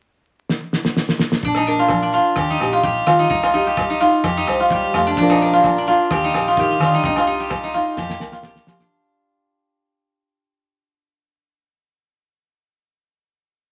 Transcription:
0.49 snare
0.73 snare
0.85 snare
0.97 snare
1.09 snare
1.19 snare
1.32 snare
1.43 fingered electric bass A#1, nylon-string guitar A#2, guzheng D4, kick
1.55 guzheng D#4, cross-stick, low agogo
1.66 guzheng D4, nylon-string guitar A#4, closed hi-hat
1.79 guzheng F4
1.89 nylon-string guitar F3, kick, cross-stick, low agogo
2.03 guzheng D4
2.12 guzheng F4, nylon-string guitar F4, closed hi-hat
2.36 fingered electric bass D#2, nylon-string guitar D#3, guzheng G4, kick, cross-stick, low agogo
2.50 guzheng D#4
2.60 fingered electric bass A#1, nylon-string guitar G4, cross-stick, closed hi-hat, low agogo
2.73 guzheng F4
2.84 nylon-string guitar G3, guzheng G4, kick
3.07 fingered electric bass D#3, guzheng F4, nylon-string guitar F4, cross-stick, closed hi-hat, low agogo
3.19 guzheng D#4
3.30 fingered electric bass C2, nylon-string guitar C3, guzheng D#4, kick
3.43 guzheng F4, cross-stick, low agogo
3.53 guzheng D#4, nylon-string guitar G4, closed hi-hat
3.67 guzheng G4
3.77 nylon-string guitar G3, kick, cross-stick, low agogo
3.90 guzheng D#4
4.00 nylon-string guitar D#4, guzheng F4, closed hi-hat
4.24 fingered electric bass F2, nylon-string guitar F3, guzheng G4, kick, cross-stick, low agogo
4.37 guzheng D#4
4.47 fingered electric bass C2, nylon-string guitar C5, cross-stick, closed hi-hat, low agogo
4.60 guzheng F4
4.70 nylon-string guitar G3, guzheng G4, kick
4.94 fingered electric bass F2, nylon-string guitar A3, guzheng F4, cross-stick, closed hi-hat, low agogo
5.07 guzheng D4
5.17 fingered electric bass A#1, nylon-string guitar A#2 F3 D4, guzheng D4, tonewheel organ F5 A#5 D6, kick
5.21 nylon-string guitar F4 A#4
5.30 guzheng D#4, cross-stick, low agogo
5.41 guzheng D4, nylon-string guitar A#4, closed hi-hat
5.53 guzheng F4
5.64 nylon-string guitar F3, kick, cross-stick, low agogo
5.78 guzheng D4
5.87 guzheng F4, nylon-string guitar F4, closed hi-hat
6.11 fingered electric bass D#2, nylon-string guitar D#3, guzheng G4, tonewheel organ G5 D#6, kick, cross-stick, low agogo
6.24 guzheng D#4
6.34 fingered electric bass A#1, nylon-string guitar G4, cross-stick, closed hi-hat, low agogo
6.48 guzheng F4
6.57 nylon-string guitar D#3, guzheng G4, kick
6.80 nylon-string guitar D3, fingered electric bass D#3, guzheng F4, cross-stick, closed hi-hat, low agogo
6.94 guzheng D#4
7.04 fingered electric bass C2, nylon-string guitar C3, guzheng D#4, tonewheel organ D#5 G5 C6, kick
7.16 guzheng F4, cross-stick, low agogo
7.27 guzheng D#4, nylon-string guitar G4, closed hi-hat
7.40 guzheng G4
7.50 nylon-string guitar G3, kick, cross-stick, low agogo
7.64 guzheng D#4
7.73 nylon-string guitar D#4, guzheng F4, closed hi-hat
7.95 fingered electric bass F2, guzheng G4, tonewheel organ F5 A5, kick, snare, low agogo
7.99 nylon-string guitar F3
8.10 snare
8.20 fingered electric bass C2, nylon-string guitar A#4, snare, low agogo
8.32 guzheng F4, snare
8.43 nylon-string guitar C4, guzheng G4, kick, snare
8.56 snare
8.67 fingered electric bass F3, guzheng F4, nylon-string guitar G4, snare, low agogo
8.79 guzheng D4, snare

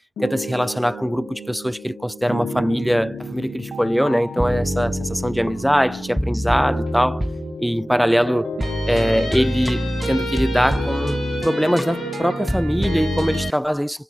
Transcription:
0.16 tine electric piano G#3 D#4 G4
0.22 tine electric piano A#4 C5
2.27 tine electric piano C#3 G#3 B3
2.32 tine electric piano D#4 F4 A#4
3.71 tine electric piano G5
4.06 tine electric piano A#5
4.37 fingered electric bass F#1, tine electric piano F#3 C#4 D#4, kick, closed hi-hat
4.43 tine electric piano G#4 A#4
4.76 closed hi-hat
5.11 closed hi-hat
5.45 cross-stick, closed hi-hat
5.81 closed hi-hat
6.16 fingered electric bass C#2, kick, closed hi-hat
6.48 fingered electric bass D#2, tine electric piano D#3 D#4 F4, kick, closed hi-hat
6.54 tine electric piano G4 B4
6.62 tine electric piano C5
6.86 closed hi-hat
7.21 kick, closed hi-hat
7.92 tine electric piano F4 D5
8.27 tine electric piano G4 D#5
8.45 tine electric piano D#4 C5
8.59 fingered electric bass G#1, tine electric piano G#3 D#4 G4, clean electric guitar G#3 A#4, kick, closed hi-hat
8.63 tine electric piano A#4 C5, lead electric guitar D#5
8.96 clean electric guitar C4, closed hi-hat
9.31 fingered electric bass G1, clean electric guitar G4, lead electric guitar C5, closed hi-hat
9.66 fingered electric bass A#1, clean electric guitar C4, cross-stick, closed hi-hat
10.02 clean electric guitar A#4, lead electric guitar A#4, closed hi-hat
10.36 fingered electric bass A#1, clean electric guitar G4, kick, closed hi-hat
10.69 fingered electric bass C#2, tine electric piano C#3 G#3 B3, clean electric guitar C#3 A#4, kick, closed hi-hat
10.73 tine electric piano D#4 F4 G#4, lead electric guitar B4
11.07 clean electric guitar B3, closed hi-hat
11.42 clean electric guitar F4, muted fingered electric bass stroke, closed hi-hat
11.76 clean electric guitar B3, cross-stick, closed hi-hat
11.82 lead electric guitar A#4
12.13 clean electric guitar G#4, closed hi-hat
12.30 clean electric guitar A#4
12.48 fingered electric bass D#1, clean electric guitar F4, kick, closed hi-hat
12.79 fingered electric bass F#1, tine electric piano F#3 C#4 D#4, clean electric guitar F#3, kick, closed hi-hat
12.84 clean electric guitar G#4, tine electric piano G#4 A#4, lead electric guitar D#5
13.18 clean electric guitar A#3, closed hi-hat

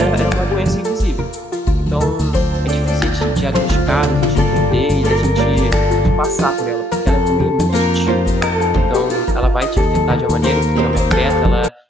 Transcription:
Already playing: fretless electric bass G1, nylon-string guitar A#3 F4
0.00 nylon-string guitar G4 A4 D5
0.14 nylon-string guitar A#3 F4 G4, open hi-hat, cabasa
0.19 nylon-string guitar A4 D5
0.31 synth pluck F4, finger snap, kick, open hi-hat, cabasa
0.51 synth pluck G4
0.66 high conga, low conga, cabasa
0.85 synth pluck A4, open hi-hat, cabasa
1.00 kick, open hi-hat, cabasa
1.19 synth pluck A#4, low conga
1.33 cabasa
1.52 synth pluck F4, open hi-hat, cabasa
1.66 fretless electric bass D2, synth pluck F4, kick, open hi-hat, cabasa
1.86 open hi-hat, high conga
2.00 synth pluck A4, low conga, cabasa
2.19 fretless electric bass D2, open hi-hat, cabasa
2.33 nylon-string guitar C4 D4 F4 C5, synth pluck C5, kick, open hi-hat, high conga, cabasa
2.54 open hi-hat
2.67 nylon-string guitar C4 D4 F4 A4 D5, synth pluck D5, cabasa
2.86 nylon-string guitar C4 D4 F4 A4 D5, open hi-hat, cabasa
3.02 synth pluck F4, finger snap, kick, open hi-hat, high tom, cabasa
3.21 synth pluck A4, open hi-hat, high tom
3.36 fretless electric bass A1, high conga, low conga, cabasa
3.53 nylon-string guitar C4 D4 F4 A4 F5, synth pluck C5, open hi-hat, mid tom, cabasa
3.69 fretless electric bass D2, clean electric guitar F4, kick, open hi-hat, mid tom, cabasa
3.86 nylon-string guitar C4 D4 F4 A4 D5, synth pluck D5, open hi-hat, low conga
4.03 mid tom, cabasa
4.22 fretless electric bass A1, synth pluck F4, mid tom, open hi-hat, cabasa
4.35 fretless electric bass G1, nylon-string guitar A#3 F4 G4 A4 D5, synth pluck F4, kick, open hi-hat, cabasa
4.39 clean electric guitar A4
4.56 muted conga, cabasa
4.71 synth pluck G4, low conga
4.89 fretless electric bass G1, open hi-hat, cabasa
5.02 nylon-string guitar A#3 F4 G4 A4 D5, synth pluck A4, open hi-hat, cabasa
5.07 clean electric guitar A#4
5.23 muted conga, cabasa
5.36 nylon-string guitar A#3 F4 G4 A4 D5, synth pluck A#4
5.53 nylon-string guitar A#3 F4 G4, kick
5.57 nylon-string guitar A4 D5, open hi-hat, cabasa
5.72 clean electric guitar A4, synth pluck D5, finger snap, kick, open hi-hat, muted conga, cabasa
5.91 synth pluck F4, cabasa
6.05 kick, high conga, low conga
6.24 synth pluck G4, open hi-hat, cabasa
6.39 clean electric guitar F4, open hi-hat, muted conga, cabasa
6.58 synth pluck A4, cabasa
6.91 synth pluck A#4, open hi-hat, muted conga, cabasa
7.07 fretless electric bass F2, synth pluck F4, clean electric guitar A4, kick, cabasa
7.27 cabasa
7.40 synth pluck G4, low conga
7.59 fretless electric bass F2, open hi-hat, muted conga, cabasa
7.69 nylon-string guitar A#3 D#4, clean electric guitar C5
7.74 nylon-string guitar F4 A#4, synth pluck A#4, clean electric guitar A#4, open hi-hat, cabasa
7.94 cabasa
8.06 nylon-string guitar A#3 D#4 F4 G4 C5, synth pluck C5, muted conga
8.25 nylon-string guitar A#3 D#4 F4 G4 C5, kick, open hi-hat, cabasa
8.41 clean electric guitar A#4, synth pluck D#5, finger snap, open hi-hat, cabasa
8.55 clean electric guitar A4
8.60 synth pluck F4, cabasa
8.74 nylon-string guitar A#3 D#4 F4 G4 C5, kick, muted conga, high conga, low conga
8.94 synth pluck G4, open hi-hat, cabasa
9.10 clean electric guitar F4, open hi-hat, cabasa
9.28 synth pluck A#4, kick, muted conga, cabasa
9.43 kick
9.61 synth pluck D#5, open hi-hat, cabasa
9.76 fretless electric bass D#2, synth pluck G4, clean electric guitar A4, kick, open hi-hat, cabasa
9.95 muted conga, cabasa
10.10 synth pluck A#4, low conga
10.29 fretless electric bass D#2, open hi-hat, cabasa
10.42 nylon-string guitar A#3 C4 D#4 G4 C5, clean electric guitar A#4, synth pluck C5, open hi-hat, muted conga, cabasa
10.62 cabasa
10.76 nylon-string guitar A#3 C4 D#4 G4 C5, synth pluck D#5
10.93 nylon-string guitar A#3 C4 D#4, kick, open hi-hat, cabasa
10.98 nylon-string guitar G4 C5
11.11 clean electric guitar A4, synth pluck G5, finger snap, kick, open hi-hat, muted conga, cabasa
11.30 synth pluck G4, cabasa
11.45 kick, high conga, low conga
11.63 synth pluck A#4, open hi-hat, muted conga, cabasa

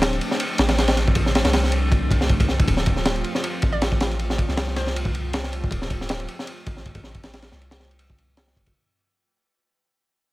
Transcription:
Already playing: 808-style bass D1, analog synth pad F3 A3 C4 D4
0.02 snare, ride
0.13 ride
0.21 ride
0.31 snare
0.40 ride
0.58 808-style bass A1, snare, ride
0.69 snare, ride
0.78 snare, ride
0.88 snare, ride
0.97 snare, ride
1.08 kick
1.15 kick, ride
1.26 snare
1.35 snare, ride
1.45 808-style bass C2, snare, ride
1.53 snare, ride
1.64 snare
1.72 ride
1.92 kick, ride
2.11 kick, ride
2.21 snare
2.29 kick, ride
2.40 kick, ride
2.49 snare
2.60 808-style bass C2, kick, ride
2.68 808-style bass D1, analog synth pad F4, kick, ride
2.77 snare
2.86 kick, ride
2.96 snare
3.05 snare, ride
3.16 ride
3.24 ride
3.35 snare
3.44 ride
3.62 808-style bass A1, kick, ride
3.72 synth pluck D5
3.82 snare, ride
3.92 kick
4.00 snare, ride
4.11 ride
4.19 ride
4.30 snare
4.38 kick, ride
4.49 808-style bass C2, snare
4.57 snare, ride
4.68 snare
4.76 synth pluck C5, snare, ride
4.87 snare
4.96 ride
5.05 kick
5.15 ride
5.33 snare, ride
5.44 snare
5.53 ride
5.64 808-style bass C2, kick
5.71 808-style bass D1, kick, ride
5.82 snare
5.90 kick, ride
6.01 snare
6.09 snare, ride
6.20 ride
6.28 ride
6.39 snare
6.47 ride
6.66 808-style bass A1, kick, ride
6.77 snare
6.86 kick, ride
6.95 kick, ride
7.04 snare
7.15 kick, ride
7.23 snare, ride
7.33 snare, ride
7.42 snare, ride
7.52 808-style bass C2, snare
7.62 ride
7.71 snare, ride
7.80 snare
7.91 ride
7.99 ride
8.10 kick
8.18 ride
8.37 snare, ride
8.47 snare
8.56 808-style bass F1, kick, ride
8.66 kick, ride

